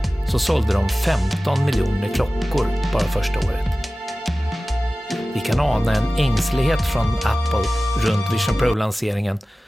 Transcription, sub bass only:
0.00 0.43 G1 loud
0.47 0.85 D2 medium
0.89 1.27 A#1 medium
1.31 1.69 G2 medium
1.74 1.95 G1 medium
2.16 3.81 G1 loud
4.27 4.48 D2 medium
4.69 4.90 A#1 medium
5.53 7.19 G1 loud
7.22 7.60 D2 medium
7.65 8.03 A#1 medium
8.07 8.45 G2 medium
8.49 8.71 G1 medium

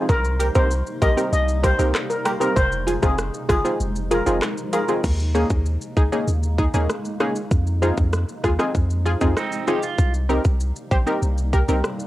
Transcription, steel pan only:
0.09 0.32 A#4 loud
0.55 0.67 C5 medium
1.02 1.13 D#5 medium
1.33 1.44 D#5 medium
1.63 1.75 C5 medium
2.10 2.21 A#4 medium
2.40 2.52 A#4 medium
2.56 2.67 C5 loud
3.03 3.14 G#4 medium
3.49 3.60 G#4 medium
4.11 4.22 A#4 medium
4.73 4.85 A#4 medium

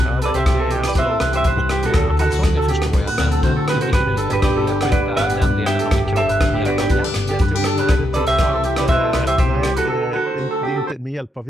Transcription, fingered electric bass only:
0.09 0.29 C2 medium
0.34 1.04 C2 medium
1.21 1.40 C2 medium
1.45 1.85 C2 medium
1.94 2.05 D2 medium
2.07 2.27 D2 medium
2.33 3.02 D2 medium
3.19 3.39 D2 medium
3.43 3.83 D3 medium
3.93 4.03 G1 medium
4.07 4.27 G1 medium
4.32 5.01 G1 medium
5.18 5.37 G1 medium
5.42 5.82 G2 medium
5.92 6.02 G1 medium
6.05 6.25 G1 medium
6.30 6.99 G1 medium
7.16 7.35 G1 medium
7.40 7.80 G2 medium
7.89 8.00 C2 medium
8.02 8.22 C2 medium
8.28 8.97 C2 medium
9.14 9.34 C2 medium
9.39 9.79 C2 medium

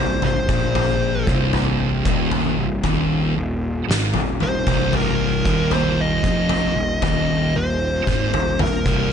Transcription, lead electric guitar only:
0.00 0.24 C5 medium
0.25 1.25 C5 medium
4.43 4.95 C5 medium
4.96 5.74 A#4 medium
5.74 6.00 C5 medium
6.01 7.03 D#5 medium
7.04 7.57 D#5 loud
7.56 8.61 C5 medium
8.61 9.12 A#4 medium

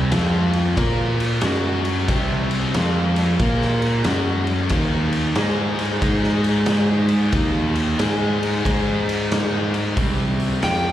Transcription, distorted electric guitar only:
0.00 0.11 C3 medium
0.00 0.11 G3 loud
0.00 0.10 C4 loud
0.11 0.76 F3 medium
0.11 0.77 C4 loud
0.11 0.77 F4 loud
0.78 1.42 A#3 medium
0.78 1.43 F4 medium
0.78 1.43 A#4 loud
1.44 2.08 F#3 medium
1.44 2.08 C#4 medium
1.44 2.09 F#4 loud
2.08 2.73 C3 medium
2.08 2.73 G3 medium
2.08 2.74 C4 medium
2.74 3.39 F3 medium
2.74 3.39 C4 medium
2.74 3.40 F4 loud
3.41 4.05 A#3 loud
3.41 4.05 F4 loud
3.41 4.06 A#4 medium
4.06 4.70 F#3 medium
4.06 4.71 C#4 loud
4.06 4.71 F#4 loud
4.71 5.35 D#3 medium
4.71 5.36 A#3 loud
4.71 5.36 D#4 medium
5.36 6.00 G#3 medium
5.36 6.01 D#4 loud
5.36 6.01 G#4 loud
6.01 7.32 G#3 loud
6.01 7.33 D#4 loud
6.01 7.33 G#4 loud
7.34 7.98 D#3 medium
7.34 7.98 A#3 loud
7.34 7.98 D#4 loud
7.99 8.63 G#3 medium
7.99 8.64 D#4 medium
7.99 8.64 G#4 loud
8.65 9.96 G#3 medium
8.65 9.96 D#4 loud
8.65 9.96 G#4 loud
9.96 10.61 C3 medium
9.96 10.62 G3 medium
9.96 10.61 C4 medium
10.62 10.92 F3 medium
10.62 10.92 C4 medium
10.62 10.92 F4 loud

